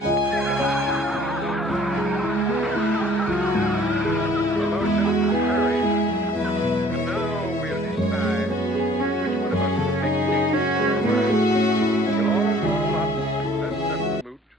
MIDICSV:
0, 0, Header, 1, 5, 480
1, 0, Start_track
1, 0, Key_signature, 4, "minor"
1, 0, Tempo, 542495
1, 49, Time_signature, 3, 2, 24, 8
1, 1968, Tempo, 514139
1, 5328, Tempo, 534283
1, 7728, Tempo, 509338
1, 10608, Tempo, 543971
1, 12955, End_track
2, 0, Start_track
2, 0, Title_t, "String section"
2, 0, Program_c, 0, 48
2, 0, Note_on_c, 0, 56, 35
2, 0, Note_on_c, 0, 61, 42
2, 0, Note_on_c, 0, 73, 37
2, 1467, Note_off_c, 0, 56, 0
2, 1501, Note_off_c, 0, 61, 0
2, 1504, Note_off_c, 0, 73, 0
2, 1507, Note_on_c, 0, 56, 42
2, 1509, Note_on_c, 0, 64, 39
2, 1512, Note_on_c, 0, 75, 36
2, 4347, Note_off_c, 0, 75, 0
2, 4377, Note_on_c, 0, 76, 45
2, 7226, Note_off_c, 0, 56, 0
2, 7227, Note_off_c, 0, 64, 0
2, 7258, Note_off_c, 0, 76, 0
2, 7262, Note_on_c, 0, 66, 40
2, 7263, Note_on_c, 0, 68, 42
2, 7263, Note_on_c, 0, 73, 39
2, 10126, Note_off_c, 0, 66, 0
2, 10126, Note_on_c, 0, 76, 48
2, 12955, Note_off_c, 0, 68, 0
2, 12955, Note_off_c, 0, 73, 0
2, 12955, Note_off_c, 0, 76, 0
2, 12955, End_track
3, 0, Start_track
3, 0, Title_t, "Violin section"
3, 0, Program_c, 1, 48
3, 48, Note_on_c, 1, 80, 55
3, 1258, Note_off_c, 1, 80, 0
3, 1492, Note_on_c, 1, 61, 49
3, 1715, Note_off_c, 1, 61, 0
3, 1723, Note_on_c, 1, 63, 44
3, 1961, Note_on_c, 1, 64, 51
3, 1962, Note_off_c, 1, 63, 0
3, 2935, Note_off_c, 1, 64, 0
3, 2941, Note_on_c, 1, 66, 61
3, 3415, Note_off_c, 1, 66, 0
3, 3422, Note_on_c, 1, 64, 59
3, 4359, Note_off_c, 1, 64, 0
3, 4370, Note_on_c, 1, 64, 64
3, 4604, Note_off_c, 1, 64, 0
3, 4612, Note_on_c, 1, 66, 61
3, 4842, Note_on_c, 1, 68, 57
3, 4848, Note_off_c, 1, 66, 0
3, 5794, Note_on_c, 1, 71, 54
3, 5801, Note_off_c, 1, 68, 0
3, 6230, Note_off_c, 1, 71, 0
3, 6299, Note_on_c, 1, 73, 50
3, 6521, Note_off_c, 1, 73, 0
3, 6540, Note_on_c, 1, 71, 42
3, 6779, Note_off_c, 1, 71, 0
3, 6779, Note_on_c, 1, 73, 48
3, 7020, Note_off_c, 1, 73, 0
3, 7022, Note_on_c, 1, 71, 44
3, 7260, Note_on_c, 1, 73, 52
3, 7261, Note_off_c, 1, 71, 0
3, 7696, Note_off_c, 1, 73, 0
3, 7732, Note_on_c, 1, 66, 46
3, 7963, Note_on_c, 1, 68, 45
3, 7972, Note_off_c, 1, 66, 0
3, 8204, Note_on_c, 1, 66, 51
3, 8208, Note_off_c, 1, 68, 0
3, 8691, Note_off_c, 1, 66, 0
3, 8699, Note_on_c, 1, 68, 55
3, 8933, Note_off_c, 1, 68, 0
3, 8938, Note_on_c, 1, 69, 53
3, 9166, Note_on_c, 1, 68, 54
3, 9171, Note_off_c, 1, 69, 0
3, 9635, Note_off_c, 1, 68, 0
3, 9641, Note_on_c, 1, 66, 58
3, 10111, Note_off_c, 1, 66, 0
3, 10129, Note_on_c, 1, 66, 80
3, 11061, Note_off_c, 1, 66, 0
3, 11074, Note_on_c, 1, 64, 55
3, 11313, Note_on_c, 1, 66, 51
3, 11314, Note_off_c, 1, 64, 0
3, 11556, Note_off_c, 1, 66, 0
3, 11563, Note_on_c, 1, 68, 51
3, 11998, Note_off_c, 1, 68, 0
3, 12050, Note_on_c, 1, 68, 45
3, 12270, Note_off_c, 1, 68, 0
3, 12281, Note_on_c, 1, 69, 44
3, 12511, Note_on_c, 1, 76, 46
3, 12512, Note_on_c, 1, 68, 46
3, 12521, Note_off_c, 1, 69, 0
3, 12755, Note_off_c, 1, 68, 0
3, 12760, Note_on_c, 1, 66, 42
3, 12955, Note_off_c, 1, 66, 0
3, 12955, Note_off_c, 1, 76, 0
3, 12955, End_track
4, 0, Start_track
4, 0, Title_t, "Felt piano"
4, 0, Program_c, 2, 0
4, 0, Control_c, 2, 64, 127
4, 44, Note_on_c, 2, 75, 64
4, 49, Note_on_c, 2, 37, 41
4, 68, Control_c, 2, 64, 0
4, 198, Control_c, 2, 64, 127
4, 287, Note_on_c, 2, 56, 34
4, 496, Note_off_c, 2, 75, 0
4, 518, Note_on_c, 2, 73, 41
4, 527, Note_on_c, 2, 61, 34
4, 675, Note_off_c, 2, 56, 0
4, 771, Note_on_c, 2, 64, 31
4, 914, Note_off_c, 2, 61, 0
4, 1011, Note_on_c, 2, 61, 29
4, 1159, Note_off_c, 2, 64, 0
4, 1215, Note_off_c, 2, 73, 0
4, 1252, Note_on_c, 2, 56, 29
4, 1403, Note_off_c, 2, 61, 0
4, 1465, Note_off_c, 2, 37, 0
4, 1497, Note_off_c, 2, 56, 0
4, 1497, Note_on_c, 2, 37, 39
4, 1520, Control_c, 2, 64, 0
4, 1682, Control_c, 2, 64, 127
4, 1746, Note_on_c, 2, 56, 39
4, 1974, Note_on_c, 2, 64, 35
4, 2119, Note_off_c, 2, 56, 0
4, 2216, Note_on_c, 2, 68, 39
4, 2358, Note_off_c, 2, 64, 0
4, 2460, Note_on_c, 2, 64, 42
4, 2601, Note_off_c, 2, 68, 0
4, 2705, Note_on_c, 2, 56, 40
4, 2846, Note_off_c, 2, 64, 0
4, 2901, Note_off_c, 2, 37, 0
4, 2947, Note_on_c, 2, 37, 46
4, 2958, Control_c, 2, 64, 0
4, 3090, Note_off_c, 2, 56, 0
4, 3100, Control_c, 2, 64, 127
4, 3198, Note_on_c, 2, 44, 43
4, 3431, Note_on_c, 2, 64, 40
4, 3577, Note_off_c, 2, 44, 0
4, 3669, Note_on_c, 2, 68, 46
4, 3813, Note_off_c, 2, 64, 0
4, 3909, Note_on_c, 2, 64, 46
4, 4050, Note_off_c, 2, 68, 0
4, 4145, Note_on_c, 2, 56, 49
4, 4286, Note_off_c, 2, 64, 0
4, 4344, Note_off_c, 2, 37, 0
4, 4374, Note_on_c, 2, 40, 51
4, 4379, Note_off_c, 2, 56, 0
4, 4394, Control_c, 2, 64, 0
4, 4567, Control_c, 2, 64, 127
4, 4618, Note_on_c, 2, 56, 49
4, 4860, Note_on_c, 2, 64, 42
4, 4994, Note_off_c, 2, 56, 0
4, 5095, Note_on_c, 2, 68, 49
4, 5237, Note_off_c, 2, 64, 0
4, 5333, Note_on_c, 2, 64, 42
4, 5472, Note_off_c, 2, 68, 0
4, 5564, Note_on_c, 2, 56, 39
4, 5709, Note_off_c, 2, 64, 0
4, 5766, Note_off_c, 2, 40, 0
4, 5801, Note_on_c, 2, 40, 45
4, 5822, Control_c, 2, 64, 0
4, 5952, Note_off_c, 2, 56, 0
4, 5955, Control_c, 2, 64, 127
4, 6050, Note_on_c, 2, 47, 36
4, 6296, Note_on_c, 2, 64, 37
4, 6439, Note_off_c, 2, 47, 0
4, 6530, Note_on_c, 2, 68, 34
4, 6681, Note_off_c, 2, 64, 0
4, 6776, Note_on_c, 2, 64, 36
4, 6919, Note_off_c, 2, 68, 0
4, 7023, Note_on_c, 2, 56, 36
4, 7163, Note_off_c, 2, 64, 0
4, 7221, Note_off_c, 2, 40, 0
4, 7257, Note_on_c, 2, 42, 41
4, 7261, Note_off_c, 2, 56, 0
4, 7276, Control_c, 2, 64, 0
4, 7442, Control_c, 2, 64, 127
4, 7495, Note_on_c, 2, 56, 36
4, 7733, Note_on_c, 2, 61, 37
4, 7873, Note_off_c, 2, 56, 0
4, 7970, Note_on_c, 2, 68, 39
4, 8118, Note_off_c, 2, 61, 0
4, 8209, Note_on_c, 2, 61, 36
4, 8357, Note_off_c, 2, 68, 0
4, 8450, Note_on_c, 2, 56, 38
4, 8597, Note_off_c, 2, 61, 0
4, 8657, Note_off_c, 2, 42, 0
4, 8695, Note_on_c, 2, 42, 42
4, 8713, Control_c, 2, 64, 0
4, 8838, Note_off_c, 2, 56, 0
4, 8884, Control_c, 2, 64, 127
4, 8936, Note_on_c, 2, 49, 42
4, 9179, Note_on_c, 2, 61, 40
4, 9317, Note_off_c, 2, 49, 0
4, 9412, Note_on_c, 2, 68, 45
4, 9556, Note_off_c, 2, 61, 0
4, 9654, Note_on_c, 2, 61, 45
4, 9792, Note_off_c, 2, 68, 0
4, 9898, Note_on_c, 2, 56, 47
4, 10032, Note_off_c, 2, 61, 0
4, 10087, Note_off_c, 2, 42, 0
4, 10121, Note_on_c, 2, 45, 54
4, 10130, Note_off_c, 2, 56, 0
4, 10141, Control_c, 2, 64, 0
4, 10294, Control_c, 2, 64, 127
4, 10366, Note_on_c, 2, 68, 48
4, 10608, Note_on_c, 2, 61, 43
4, 10749, Note_off_c, 2, 68, 0
4, 10836, Note_on_c, 2, 64, 48
4, 10983, Note_off_c, 2, 61, 0
4, 11069, Note_on_c, 2, 61, 44
4, 11218, Note_off_c, 2, 64, 0
4, 11308, Note_on_c, 2, 56, 41
4, 11456, Note_off_c, 2, 61, 0
4, 11520, Note_off_c, 2, 45, 0
4, 11553, Note_off_c, 2, 56, 0
4, 11555, Note_on_c, 2, 37, 41
4, 11576, Control_c, 2, 64, 0
4, 11728, Control_c, 2, 64, 127
4, 11793, Note_on_c, 2, 56, 35
4, 12039, Note_on_c, 2, 61, 31
4, 12183, Note_off_c, 2, 56, 0
4, 12273, Note_on_c, 2, 64, 35
4, 12424, Note_off_c, 2, 61, 0
4, 12510, Note_on_c, 2, 61, 35
4, 12662, Note_off_c, 2, 64, 0
4, 12761, Note_on_c, 2, 56, 32
4, 12905, Note_off_c, 2, 61, 0
4, 12955, Note_off_c, 2, 37, 0
4, 12955, Note_off_c, 2, 56, 0
4, 12955, End_track
5, 0, Start_track
5, 0, Title_t, "Cello"
5, 0, Program_c, 3, 42
5, 56, Note_on_c, 3, 49, 45
5, 1017, Note_off_c, 3, 49, 0
5, 1021, Note_on_c, 3, 52, 53
5, 1495, Note_on_c, 3, 54, 63
5, 1508, Note_off_c, 3, 52, 0
5, 1972, Note_on_c, 3, 56, 66
5, 1986, Note_off_c, 3, 54, 0
5, 2223, Note_on_c, 3, 59, 68
5, 2238, Note_off_c, 3, 56, 0
5, 2460, Note_on_c, 3, 57, 71
5, 2474, Note_off_c, 3, 59, 0
5, 2701, Note_on_c, 3, 56, 62
5, 2715, Note_off_c, 3, 57, 0
5, 2935, Note_on_c, 3, 54, 70
5, 2949, Note_off_c, 3, 56, 0
5, 3658, Note_off_c, 3, 54, 0
5, 3664, Note_on_c, 3, 52, 61
5, 3900, Note_off_c, 3, 52, 0
5, 4365, Note_on_c, 3, 56, 79
5, 4847, Note_on_c, 3, 59, 81
5, 4861, Note_off_c, 3, 56, 0
5, 5329, Note_on_c, 3, 56, 73
5, 5342, Note_off_c, 3, 59, 0
5, 5562, Note_on_c, 3, 54, 65
5, 5576, Note_off_c, 3, 56, 0
5, 5796, Note_off_c, 3, 54, 0
5, 5802, Note_on_c, 3, 54, 76
5, 6292, Note_on_c, 3, 52, 59
5, 6306, Note_off_c, 3, 54, 0
5, 6909, Note_on_c, 3, 51, 50
5, 6922, Note_off_c, 3, 52, 0
5, 7015, Note_on_c, 3, 52, 54
5, 7029, Note_off_c, 3, 51, 0
5, 7152, Note_on_c, 3, 54, 61
5, 7166, Note_off_c, 3, 52, 0
5, 7250, Note_off_c, 3, 54, 0
5, 7256, Note_on_c, 3, 56, 60
5, 7491, Note_on_c, 3, 57, 60
5, 7505, Note_off_c, 3, 56, 0
5, 7729, Note_on_c, 3, 59, 64
5, 7744, Note_off_c, 3, 57, 0
5, 8204, Note_on_c, 3, 61, 68
5, 8218, Note_off_c, 3, 59, 0
5, 8455, Note_on_c, 3, 59, 62
5, 8469, Note_off_c, 3, 61, 0
5, 8698, Note_on_c, 3, 61, 69
5, 8712, Note_off_c, 3, 59, 0
5, 9172, Note_on_c, 3, 63, 83
5, 9186, Note_off_c, 3, 61, 0
5, 9650, Note_on_c, 3, 61, 89
5, 9665, Note_off_c, 3, 63, 0
5, 10122, Note_off_c, 3, 61, 0
5, 10128, Note_on_c, 3, 59, 87
5, 10373, Note_on_c, 3, 57, 77
5, 10387, Note_off_c, 3, 59, 0
5, 11064, Note_off_c, 3, 57, 0
5, 11069, Note_on_c, 3, 56, 80
5, 11550, Note_on_c, 3, 51, 68
5, 11563, Note_off_c, 3, 56, 0
5, 12037, Note_on_c, 3, 49, 49
5, 12051, Note_off_c, 3, 51, 0
5, 12515, Note_off_c, 3, 49, 0
5, 12521, Note_on_c, 3, 52, 55
5, 12955, Note_off_c, 3, 52, 0
5, 12955, End_track
0, 0, End_of_file